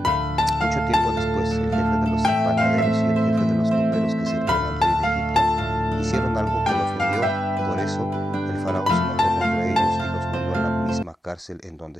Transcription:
Already playing: mandolin B4
0.05 tonewheel organ D2 A2 F3, steel-string acoustic guitar D3, mandolin A3 F5, upright piano B5
0.38 steel-string acoustic guitar D4, mandolin A4, upright piano A5
0.61 steel-string acoustic guitar A3 A4, upright piano F5, mandolin F5
0.94 steel-string acoustic guitar F4, mandolin A4, upright piano A5
1.16 steel-string acoustic guitar A2, mandolin F5
1.51 steel-string acoustic guitar D4, mandolin A4
1.72 steel-string acoustic guitar A3, mandolin F5
2.06 mandolin A4, steel-string acoustic guitar A4
2.25 steel-string acoustic guitar A2, tonewheel organ E3 C4, mandolin A3 E5, upright piano G5
2.57 mandolin C5, upright piano F5
2.62 steel-string acoustic guitar C4
2.78 upright piano E5, mandolin E5
2.84 steel-string acoustic guitar A3 C5
3.16 steel-string acoustic guitar E4, mandolin C5
3.37 steel-string acoustic guitar E3, mandolin E5
3.71 steel-string acoustic guitar C4, mandolin C5
3.93 steel-string acoustic guitar A3, mandolin E5
4.26 mandolin C5, steel-string acoustic guitar C5
4.47 tonewheel organ D2 A2 F3, steel-string acoustic guitar D3, mandolin A3 F5, upright piano B5
4.81 steel-string acoustic guitar D4, mandolin A4, upright piano A5
5.03 steel-string acoustic guitar A3 A4, mandolin F5, upright piano F5
5.36 steel-string acoustic guitar F4, mandolin A4, upright piano A5
5.58 steel-string acoustic guitar A2, mandolin F5
5.91 steel-string acoustic guitar D4, mandolin A4
6.13 steel-string acoustic guitar A3, mandolin F5
6.47 mandolin A4, steel-string acoustic guitar A4
6.66 tonewheel organ G2 D3 B3, mandolin G3 G5, steel-string acoustic guitar G3 D4, upright piano G5
6.70 steel-string acoustic guitar G4 B4
7.00 steel-string acoustic guitar G4, mandolin A4, upright piano F5
7.13 mandolin B4
7.22 steel-string acoustic guitar D4 B4, upright piano E5, mandolin G5
7.57 mandolin B4, steel-string acoustic guitar B4
7.78 steel-string acoustic guitar D3, mandolin G5
8.12 steel-string acoustic guitar G4, mandolin B4
8.34 steel-string acoustic guitar D4, mandolin G5
8.67 mandolin B4, steel-string acoustic guitar B4
8.86 tonewheel organ F2 C3 A3, steel-string acoustic guitar F3 A3 C4, mandolin A3 F5, upright piano B5
8.91 steel-string acoustic guitar F4 A4
9.19 upright piano A5
9.23 steel-string acoustic guitar C4, mandolin C5
9.41 steel-string acoustic guitar A3, upright piano F5, mandolin F5
9.45 steel-string acoustic guitar A4
9.76 steel-string acoustic guitar F4, mandolin C5, upright piano A5
9.99 steel-string acoustic guitar C3, mandolin F5
10.33 steel-string acoustic guitar C4, mandolin C5
10.54 steel-string acoustic guitar A3, mandolin F5
10.88 steel-string acoustic guitar A4, mandolin C5

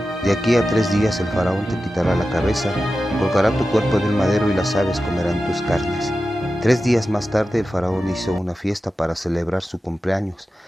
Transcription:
Already playing: grand piano A#1 F3 D#4, french horn section D#4, clarinet F4, viola section D#5, violin section D#5 G5, flute section D#5, oboe G5
0.23 double bass section A#1, grand piano F2, cello section A#2
0.59 double bass section A#1, cello section A#2, grand piano F3, violin section F5
0.95 double bass section A#1, grand piano F2, cello section A#2, violin section G5
1.31 double bass section A#1, cello section A#2, grand piano D#4, violin section F5
1.67 double bass section A#1, grand piano F2, cello section A#2, violin section G5
2.02 double bass section C2, grand piano C2, cello section C3, french horn section C4, clarinet D#4, viola section C5, violin section C5 G#5, flute section C5, oboe G#5
2.38 double bass section C2, cello section C3, grand piano G#3, french horn section D4, viola section D5, violin section D5, flute section D5
2.57 french horn section F4, viola section F5, flute section F5, violin section F5
2.74 double bass section C2, cello section C3, french horn section D#4, clarinet D#4, grand piano D#4, viola section D#5, flute section D#5, violin section D#5, oboe G#5
2.93 french horn section C4, flute section C5, viola section C5, violin section C5
3.10 double bass section C2, cello section C3, grand piano C3, french horn section D5, flute section D5, violin section D5, viola section D5
3.46 double bass section C2, grand piano C2, cello section C3, french horn section C4, clarinet D#4, viola section C5, violin section C5 F5, flute section C5, oboe G#5
3.82 double bass section C2, cello section C3, grand piano G#3, violin section G5
4.18 double bass section C2, cello section C3, french horn section D#4, grand piano D#4, clarinet D#4, flute section D#5, viola section D#5, violin section D#5 G#5, oboe G#5
4.56 double bass section C2, cello section C3, grand piano C3, violin section A#5
4.92 double bass section C#2, grand piano C#2, cello section C#3, clarinet D#4, french horn section F4, flute section F5, violin section F5 G#5, viola section F5, oboe G#5
5.30 double bass section C#2, cello section C#3, grand piano F3
5.67 double bass section C#2, cello section C#3, grand piano D#4
6.03 double bass section C#2, grand piano G#2, cello section C#3
6.40 double bass section C#2, cello section C#3, grand piano F3
6.78 double bass section C#2, grand piano G#2, cello section C#3
7.15 double bass section C#2, cello section C#3, grand piano D#4
7.52 double bass section C#2, grand piano G#2, cello section C#3
7.88 double bass section A#1, grand piano A#1, cello section A#2, french horn section D4, clarinet F4, viola section D5, violin section D5, flute section D5, oboe A#5
8.28 grand piano F3

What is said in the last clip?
De aquí a tres días el faraón te quitará la cabeza colgará tu cuerpo de un madero y las aves comerán tus carnes. Tres días más tarde el faraón hizo una fiesta para celebrar su cumpleaños.